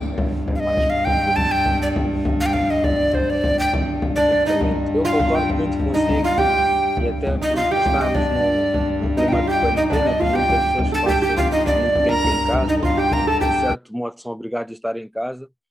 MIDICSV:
0, 0, Header, 1, 6, 480
1, 0, Start_track
1, 0, Key_signature, -2, "minor"
1, 0, Tempo, 295712
1, 278, Time_signature, 6, 3, 24, 8
1, 10836, Tempo, 292683
1, 22448, End_track
2, 0, Start_track
2, 0, Title_t, "Recorder"
2, 0, Program_c, 0, 74
2, 900, Note_on_c, 0, 77, 58
2, 971, Note_on_c, 0, 75, 91
2, 995, Note_off_c, 0, 77, 0
2, 1458, Note_on_c, 0, 77, 88
2, 1482, Note_off_c, 0, 75, 0
2, 1703, Note_on_c, 0, 79, 98
2, 1727, Note_off_c, 0, 77, 0
2, 2209, Note_on_c, 0, 81, 105
2, 2233, Note_off_c, 0, 79, 0
2, 2458, Note_on_c, 0, 79, 100
2, 2482, Note_off_c, 0, 81, 0
2, 2933, Note_off_c, 0, 79, 0
2, 2958, Note_on_c, 0, 74, 75
2, 3055, Note_off_c, 0, 74, 0
2, 3905, Note_on_c, 0, 77, 87
2, 3991, Note_on_c, 0, 79, 74
2, 4016, Note_off_c, 0, 77, 0
2, 4111, Note_on_c, 0, 77, 80
2, 4135, Note_off_c, 0, 79, 0
2, 4389, Note_on_c, 0, 75, 85
2, 4414, Note_off_c, 0, 77, 0
2, 4614, Note_on_c, 0, 74, 84
2, 4638, Note_off_c, 0, 75, 0
2, 5058, Note_off_c, 0, 74, 0
2, 5058, Note_on_c, 0, 74, 58
2, 5104, Note_on_c, 0, 72, 85
2, 5128, Note_off_c, 0, 74, 0
2, 5357, Note_on_c, 0, 74, 93
2, 5381, Note_off_c, 0, 72, 0
2, 5823, Note_off_c, 0, 74, 0
2, 5832, Note_on_c, 0, 79, 91
2, 6044, Note_off_c, 0, 79, 0
2, 6749, Note_on_c, 0, 74, 80
2, 7204, Note_off_c, 0, 74, 0
2, 7239, Note_on_c, 0, 75, 107
2, 7466, Note_off_c, 0, 75, 0
2, 8199, Note_on_c, 0, 77, 92
2, 8685, Note_on_c, 0, 79, 108
2, 8709, Note_off_c, 0, 77, 0
2, 8924, Note_off_c, 0, 79, 0
2, 9641, Note_on_c, 0, 75, 83
2, 10086, Note_off_c, 0, 75, 0
2, 10135, Note_on_c, 0, 77, 94
2, 10357, Note_on_c, 0, 79, 100
2, 10382, Note_off_c, 0, 77, 0
2, 11318, Note_off_c, 0, 79, 0
2, 12065, Note_on_c, 0, 75, 85
2, 12278, Note_off_c, 0, 75, 0
2, 12290, Note_on_c, 0, 77, 89
2, 12545, Note_on_c, 0, 79, 94
2, 12569, Note_off_c, 0, 77, 0
2, 13026, Note_on_c, 0, 75, 84
2, 13051, Note_off_c, 0, 79, 0
2, 13245, Note_on_c, 0, 74, 80
2, 13270, Note_off_c, 0, 75, 0
2, 14449, Note_off_c, 0, 74, 0
2, 14936, Note_on_c, 0, 75, 72
2, 15113, Note_on_c, 0, 79, 58
2, 15138, Note_off_c, 0, 75, 0
2, 15185, Note_on_c, 0, 77, 78
2, 15210, Note_off_c, 0, 79, 0
2, 15418, Note_off_c, 0, 77, 0
2, 15458, Note_on_c, 0, 79, 89
2, 15883, Note_off_c, 0, 79, 0
2, 15908, Note_on_c, 0, 75, 80
2, 16006, Note_off_c, 0, 75, 0
2, 16173, Note_on_c, 0, 74, 74
2, 16399, Note_on_c, 0, 75, 78
2, 16423, Note_off_c, 0, 74, 0
2, 16629, Note_on_c, 0, 77, 93
2, 16654, Note_off_c, 0, 75, 0
2, 16869, Note_on_c, 0, 79, 97
2, 16893, Note_off_c, 0, 77, 0
2, 17579, Note_off_c, 0, 79, 0
2, 17833, Note_on_c, 0, 81, 83
2, 18045, Note_off_c, 0, 81, 0
2, 18058, Note_on_c, 0, 79, 93
2, 18277, Note_off_c, 0, 79, 0
2, 18297, Note_on_c, 0, 79, 91
2, 18516, Note_off_c, 0, 79, 0
2, 18542, Note_on_c, 0, 77, 83
2, 18759, Note_off_c, 0, 77, 0
2, 18777, Note_on_c, 0, 75, 95
2, 18996, Note_off_c, 0, 75, 0
2, 19026, Note_on_c, 0, 74, 88
2, 19720, Note_on_c, 0, 82, 108
2, 19744, Note_off_c, 0, 74, 0
2, 20441, Note_off_c, 0, 82, 0
2, 20700, Note_on_c, 0, 75, 76
2, 20798, Note_off_c, 0, 75, 0
2, 20950, Note_on_c, 0, 77, 85
2, 21196, Note_on_c, 0, 79, 89
2, 21221, Note_off_c, 0, 77, 0
2, 21423, Note_on_c, 0, 82, 92
2, 21448, Note_off_c, 0, 79, 0
2, 21663, Note_on_c, 0, 81, 88
2, 21688, Note_off_c, 0, 82, 0
2, 21870, Note_off_c, 0, 81, 0
2, 21880, Note_on_c, 0, 79, 80
2, 22448, Note_off_c, 0, 79, 0
2, 22448, End_track
3, 0, Start_track
3, 0, Title_t, "Lute"
3, 0, Program_c, 1, 24
3, 6774, Note_on_c, 1, 62, 80
3, 6992, Note_off_c, 1, 62, 0
3, 7011, Note_on_c, 1, 62, 79
3, 7234, Note_off_c, 1, 62, 0
3, 7241, Note_on_c, 1, 63, 73
3, 7467, Note_off_c, 1, 63, 0
3, 8191, Note_on_c, 1, 65, 90
3, 8412, Note_off_c, 1, 65, 0
3, 8431, Note_on_c, 1, 65, 77
3, 8883, Note_off_c, 1, 65, 0
3, 9647, Note_on_c, 1, 63, 72
3, 10129, Note_off_c, 1, 63, 0
3, 10135, Note_on_c, 1, 65, 79
3, 10369, Note_on_c, 1, 67, 74
3, 10373, Note_off_c, 1, 65, 0
3, 11258, Note_off_c, 1, 67, 0
3, 12047, Note_on_c, 1, 63, 66
3, 12290, Note_off_c, 1, 63, 0
3, 12296, Note_on_c, 1, 65, 72
3, 12533, Note_on_c, 1, 67, 85
3, 12537, Note_off_c, 1, 65, 0
3, 13265, Note_on_c, 1, 62, 76
3, 13272, Note_off_c, 1, 67, 0
3, 14212, Note_off_c, 1, 62, 0
3, 14231, Note_on_c, 1, 62, 48
3, 14444, Note_off_c, 1, 62, 0
3, 14929, Note_on_c, 1, 63, 62
3, 15163, Note_off_c, 1, 63, 0
3, 15169, Note_on_c, 1, 65, 61
3, 15417, Note_off_c, 1, 65, 0
3, 15425, Note_on_c, 1, 67, 80
3, 15907, Note_on_c, 1, 63, 72
3, 15912, Note_off_c, 1, 67, 0
3, 16117, Note_off_c, 1, 63, 0
3, 16124, Note_on_c, 1, 62, 67
3, 16602, Note_off_c, 1, 62, 0
3, 16609, Note_on_c, 1, 65, 67
3, 16831, Note_on_c, 1, 67, 75
3, 16857, Note_off_c, 1, 65, 0
3, 17510, Note_off_c, 1, 67, 0
3, 17798, Note_on_c, 1, 69, 69
3, 18021, Note_off_c, 1, 69, 0
3, 18028, Note_on_c, 1, 67, 74
3, 18266, Note_off_c, 1, 67, 0
3, 18286, Note_on_c, 1, 67, 83
3, 18534, Note_off_c, 1, 67, 0
3, 18534, Note_on_c, 1, 65, 70
3, 18776, Note_off_c, 1, 65, 0
3, 18782, Note_on_c, 1, 63, 64
3, 18999, Note_off_c, 1, 63, 0
3, 19010, Note_on_c, 1, 62, 79
3, 19711, Note_on_c, 1, 70, 83
3, 19749, Note_off_c, 1, 62, 0
3, 20385, Note_off_c, 1, 70, 0
3, 20681, Note_on_c, 1, 63, 67
3, 20917, Note_off_c, 1, 63, 0
3, 20923, Note_on_c, 1, 65, 71
3, 21162, Note_on_c, 1, 67, 77
3, 21169, Note_off_c, 1, 65, 0
3, 21397, Note_off_c, 1, 67, 0
3, 21404, Note_on_c, 1, 70, 73
3, 21648, Note_off_c, 1, 70, 0
3, 21655, Note_on_c, 1, 69, 81
3, 21866, Note_off_c, 1, 69, 0
3, 21873, Note_on_c, 1, 67, 72
3, 22448, Note_off_c, 1, 67, 0
3, 22448, End_track
4, 0, Start_track
4, 0, Title_t, "Viola da gamba"
4, 0, Program_c, 2, 42
4, 0, Note_on_c, 2, 43, 70
4, 291, Note_off_c, 2, 43, 0
4, 299, Note_on_c, 2, 43, 68
4, 6053, Note_off_c, 2, 43, 0
4, 6063, Note_on_c, 2, 43, 76
4, 11808, Note_off_c, 2, 43, 0
4, 11838, Note_on_c, 2, 43, 72
4, 17597, Note_off_c, 2, 43, 0
4, 17607, Note_on_c, 2, 43, 63
4, 22448, Note_off_c, 2, 43, 0
4, 22448, End_track
5, 0, Start_track
5, 0, Title_t, "Frame drum"
5, 288, Note_on_c, 9, 64, 88
5, 451, Note_off_c, 9, 64, 0
5, 773, Note_on_c, 9, 64, 70
5, 935, Note_off_c, 9, 64, 0
5, 1002, Note_on_c, 9, 64, 26
5, 1164, Note_off_c, 9, 64, 0
5, 1251, Note_on_c, 9, 64, 69
5, 1414, Note_off_c, 9, 64, 0
5, 1734, Note_on_c, 9, 64, 77
5, 1896, Note_off_c, 9, 64, 0
5, 2221, Note_on_c, 9, 64, 74
5, 2384, Note_off_c, 9, 64, 0
5, 2462, Note_on_c, 9, 64, 25
5, 2625, Note_off_c, 9, 64, 0
5, 2691, Note_on_c, 9, 64, 77
5, 2853, Note_off_c, 9, 64, 0
5, 3181, Note_on_c, 9, 64, 81
5, 3343, Note_off_c, 9, 64, 0
5, 3654, Note_on_c, 9, 64, 86
5, 3816, Note_off_c, 9, 64, 0
5, 3891, Note_on_c, 9, 64, 25
5, 4054, Note_off_c, 9, 64, 0
5, 4120, Note_on_c, 9, 64, 68
5, 4283, Note_off_c, 9, 64, 0
5, 4606, Note_on_c, 9, 64, 86
5, 4769, Note_off_c, 9, 64, 0
5, 4857, Note_on_c, 9, 64, 23
5, 5019, Note_off_c, 9, 64, 0
5, 5085, Note_on_c, 9, 64, 72
5, 5247, Note_off_c, 9, 64, 0
5, 5579, Note_on_c, 9, 64, 81
5, 5741, Note_off_c, 9, 64, 0
5, 6061, Note_on_c, 9, 64, 93
5, 6223, Note_off_c, 9, 64, 0
5, 6529, Note_on_c, 9, 64, 76
5, 6691, Note_off_c, 9, 64, 0
5, 6778, Note_on_c, 9, 64, 25
5, 6941, Note_off_c, 9, 64, 0
5, 7481, Note_on_c, 9, 64, 84
5, 7643, Note_off_c, 9, 64, 0
5, 8203, Note_on_c, 9, 64, 24
5, 8365, Note_off_c, 9, 64, 0
5, 8436, Note_on_c, 9, 64, 77
5, 8598, Note_off_c, 9, 64, 0
5, 8921, Note_on_c, 9, 64, 76
5, 9084, Note_off_c, 9, 64, 0
5, 9406, Note_on_c, 9, 64, 69
5, 9569, Note_off_c, 9, 64, 0
5, 9656, Note_on_c, 9, 64, 24
5, 9818, Note_off_c, 9, 64, 0
5, 9882, Note_on_c, 9, 64, 78
5, 10044, Note_off_c, 9, 64, 0
5, 10348, Note_on_c, 9, 64, 77
5, 10510, Note_off_c, 9, 64, 0
5, 10601, Note_on_c, 9, 64, 25
5, 10764, Note_off_c, 9, 64, 0
5, 11318, Note_on_c, 9, 64, 78
5, 11482, Note_off_c, 9, 64, 0
5, 11804, Note_on_c, 9, 64, 76
5, 11968, Note_off_c, 9, 64, 0
5, 12044, Note_on_c, 9, 64, 25
5, 12208, Note_off_c, 9, 64, 0
5, 12772, Note_on_c, 9, 64, 80
5, 12936, Note_off_c, 9, 64, 0
5, 13250, Note_on_c, 9, 64, 78
5, 13414, Note_off_c, 9, 64, 0
5, 13493, Note_on_c, 9, 64, 25
5, 13657, Note_off_c, 9, 64, 0
5, 14223, Note_on_c, 9, 64, 69
5, 14387, Note_off_c, 9, 64, 0
5, 14704, Note_on_c, 9, 64, 65
5, 14868, Note_off_c, 9, 64, 0
5, 15187, Note_on_c, 9, 64, 64
5, 15351, Note_off_c, 9, 64, 0
5, 15665, Note_on_c, 9, 64, 65
5, 15829, Note_off_c, 9, 64, 0
5, 16152, Note_on_c, 9, 64, 74
5, 16316, Note_off_c, 9, 64, 0
5, 16398, Note_on_c, 9, 64, 24
5, 16562, Note_off_c, 9, 64, 0
5, 16643, Note_on_c, 9, 64, 74
5, 16807, Note_off_c, 9, 64, 0
5, 16876, Note_on_c, 9, 64, 23
5, 17040, Note_off_c, 9, 64, 0
5, 17097, Note_on_c, 9, 64, 81
5, 17261, Note_off_c, 9, 64, 0
5, 17577, Note_on_c, 9, 64, 76
5, 17741, Note_off_c, 9, 64, 0
5, 17826, Note_on_c, 9, 64, 25
5, 17990, Note_off_c, 9, 64, 0
5, 18062, Note_on_c, 9, 64, 73
5, 18226, Note_off_c, 9, 64, 0
5, 18545, Note_on_c, 9, 64, 83
5, 18709, Note_off_c, 9, 64, 0
5, 19023, Note_on_c, 9, 64, 69
5, 19187, Note_off_c, 9, 64, 0
5, 19255, Note_on_c, 9, 64, 25
5, 19419, Note_off_c, 9, 64, 0
5, 19492, Note_on_c, 9, 64, 79
5, 19656, Note_off_c, 9, 64, 0
5, 19964, Note_on_c, 9, 64, 79
5, 20128, Note_off_c, 9, 64, 0
5, 20440, Note_on_c, 9, 64, 84
5, 20604, Note_off_c, 9, 64, 0
5, 20690, Note_on_c, 9, 64, 25
5, 20854, Note_off_c, 9, 64, 0
5, 20922, Note_on_c, 9, 64, 79
5, 21086, Note_off_c, 9, 64, 0
5, 21397, Note_on_c, 9, 64, 77
5, 21561, Note_off_c, 9, 64, 0
5, 21885, Note_on_c, 9, 64, 73
5, 22049, Note_off_c, 9, 64, 0
5, 22361, Note_on_c, 9, 64, 68
5, 22448, Note_off_c, 9, 64, 0
5, 22448, End_track
6, 0, Start_track
6, 0, Title_t, "Riq"
6, 47, Note_on_c, 9, 54, 20
6, 209, Note_off_c, 9, 54, 0
6, 22448, End_track
0, 0, End_of_file